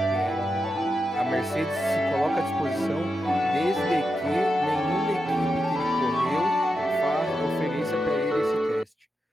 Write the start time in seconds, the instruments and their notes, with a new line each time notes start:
Already playing: lute G2 B3 D4, cello section G2, violin section G4 D5, flute E5
0.01 viola section D4
0.13 violin section A4, flute F#5
0.26 lute G2, cello section G2, viola section E4, violin section B4, flute G5
0.51 viola section E4
0.64 violin section C#5, flute A5
0.75 lute G2 B3 E4, cello section G2, viola section E4, violin section B4, flute G5
1.00 viola section E4
1.13 violin section A4, flute F#5
1.25 lute G2 B3 E4, cello section G2, viola section E4, violin section G4 A4, flute E5
1.50 viola section E4, violin section F#4, flute D5
1.75 lute G2, cello section G2, viola section C#4, violin section G4, flute E5
2.00 viola section C#4
2.13 violin section A4, flute F#5
2.24 lute G2 A3 C#4 E4, cello section G2, viola section C#4, violin section G4 C#5, flute G5
2.51 viola section C#4
2.63 violin section G4, flute E5
2.74 lute G2 A3 C#4 E4, cello section G2, viola section C#4, violin section E4
3.01 viola section C#4
3.24 lute F#2, cello section F#2, viola section D4, violin section A4 B4, flute F#5
3.50 viola section D4
3.62 violin section B4, flute G5
3.75 cello section F#2, lute F#2 A3 D4 A4, viola section D4, violin section D5, flute A5
3.88 violin section A4, flute F#5
4.00 viola section D4, violin section F#4, flute D5
4.13 violin section G4, flute E5
4.25 lute F#2 A3 D4 A4, cello section F#2, viola section D4, violin section A4, flute F#5
4.50 viola section D4
4.63 violin section C#5, flute A5
4.75 cello section E2, lute E2, viola section C#4, violin section C#5, flute G5
5.00 viola section C#4
5.13 violin section A4, flute F#5
5.25 cello section E2, lute E2 A3 C#4 A4, viola section C#4, violin section G4 C#5, flute G5
5.50 viola section C#4
5.63 violin section C#5, flute A5
5.75 lute E2 A3 C#4 A4, cello section E2, viola section C#4, violin section D5, flute B5
6.00 viola section C#4
6.13 violin section E5, flute C#6
6.25 cello section F#2, lute F#2, viola section D4, violin section F#4 D5, flute A5
6.50 viola section D4
6.63 violin section A4, flute F#5
6.75 lute F#2 A3 D4 A4, cello section F#2, viola section D4, violin section G4 A4, flute E5
7.01 viola section D4
7.14 violin section F#4, flute D5
7.27 lute E2 B3 E4 G4, cello section E2, viola section B3, violin section E4, flute C#5
7.52 viola section B3
7.66 violin section D4, flute B4
7.79 cello section A2, lute A2, viola section D4, violin section D4 F#4, flute B4
8.05 viola section D4
8.31 lute A2 A3 D4 F#4, cello section A2, viola section D4, violin section D4, flute A4
8.57 viola section D4